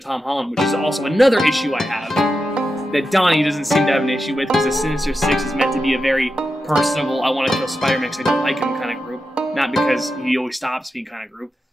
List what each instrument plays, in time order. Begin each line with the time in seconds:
0.57 koto G3 G4, shamisen D4
1.11 koto D#4
1.37 shamisen C4, koto C5
1.80 koto D5
2.10 koto C5
2.16 koto G#3 G#4, shamisen D4
2.57 shamisen C4
3.32 shamisen D#4
3.70 koto G3, shamisen D4
3.75 koto G4
4.50 shamisen C4, koto G#4
5.22 koto G3 G#4, shamisen D4
5.31 koto G4
5.61 shamisen C4
6.38 shamisen D#4
6.76 shamisen D4, koto C5
7.47 shamisen C4, koto D#5
7.52 koto D5
7.81 koto G#5 C6
7.85 koto D#5 G5
8.25 shamisen D4, koto C5
8.45 koto C#5
8.58 shamisen C4, koto D5
9.37 shamisen D#4
9.76 shamisen D4, koto C5